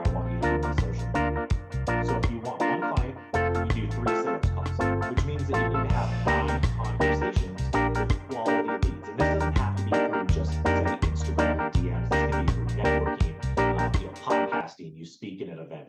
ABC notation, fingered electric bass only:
X:1
M:4/4
L:1/16
Q:"Swing 16ths" 1/4=82
K:Bb
V:1 name="Fingered electric bass" clef=bass
B,,,2 D,,2 B,,,2 D,, z2 C,, B,,,2 z4 | z2 F,,,2 A,,,2 z2 F,,,2 G,,, z F,,,2 A,,,2 | B,,,2 D,,2 B,,,2 D,, z2 C,, B,,,2 z4 | z2 E,,2 G,,2 z2 E,,2 F,, z E,,3 z |
B,,,2 D,,2 B,,,2 D,, z2 C,, B,,,2 z4 |]